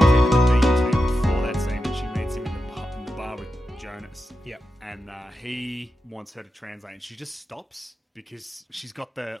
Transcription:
Already playing: B4 D#5 F#5 D#6
0.01 B1 F#3 B3 D#4 F#4 B4 C#6, kick, closed hi-hat
0.32 B1 F#3 B3 D#4 F#4 B4 D#6, closed hi-hat
0.47 closed hi-hat
0.62 C#2 F#3 B3 D#4 F#4 B4, snare, clap, closed hi-hat
0.93 E1 F#3 B3 D#4 F#4 B4 C#6, kick, closed hi-hat
1.08 closed hi-hat
1.24 F#1 F#3 G#3 C#4 F#4 G#4 C#5 F#5 C#6, kick, closed hi-hat
1.54 F#1 F#3 G#3 C#4 F#4 G#4, closed hi-hat
1.70 closed hi-hat
1.85 F#1 F#3 G#3 C#4 F#4 G#4, snare, clap, closed hi-hat
2.15 F#1 F#3 G#3 C#4 F#4 G#4, kick, closed hi-hat
2.31 closed hi-hat
2.46 F#1 F#3 G#3 C#4 F#4 G#4, kick, closed hi-hat
2.77 F#1 F#3 G#3 C#4 F#4 G#4, closed hi-hat
2.92 closed hi-hat
3.07 G#1 F#3 G#3 C#4 F#4 A#4, snare, clap, closed hi-hat
3.38 E1 F#3 G#3 C#4 F#4 A#4 B4, closed hi-hat
3.53 closed hi-hat
3.69 F#1 F#3 G#3 C#4 F#4 G#4, kick, closed hi-hat
3.99 F#1 F#3 G#3 C#4 F#4 G#4, closed hi-hat
4.15 closed hi-hat
4.30 F#1 F#3 G#3 C#4 F#4 G#4, snare, clap, closed hi-hat
4.60 F#1 F#3 G#3 C#4 F#4 G#4, open hi-hat
4.76 closed hi-hat
4.91 F#1 F#3 G#3 C#4 F#4 G#4, kick, closed hi-hat
5.22 F#1 F#3 G#3 C#4 F#4 G#4, closed hi-hat
5.37 closed hi-hat
5.52 G#1 F#3 G#3 C#4 F#4 G#4, snare, clap, closed hi-hat
5.83 E1 F#3 G#3 C#4 F#4 G#4, kick, closed hi-hat
5.98 closed hi-hat

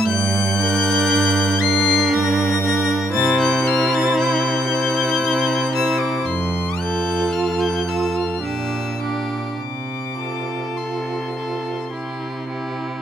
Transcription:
0.07 G2 G6
0.58 D4 A#4
1.12 G2
1.60 D4 A#4 C7
2.13 G2 A#6
2.63 D4 A#4
3.12 C3 E4 C5 A6
3.41 G6
3.64 E4 C5 F6
3.94 A6
4.18 C3 G6
4.69 E4 C5
5.21 C3
5.71 E4 C5 E6
5.99 D6
6.25 F2 C6
6.78 F4 A4 G6
7.31 F2 F6
7.60 G6
7.85 F4 A4 E6
8.16 F6
8.41 A#2 D4 G4 E6
8.98 D4 G4 D6
9.57 C3 D6
10.15 F4 A4
10.75 C3 C6
11.34 F4 A4
11.92 C3 E4 G4
12.48 E4 G4

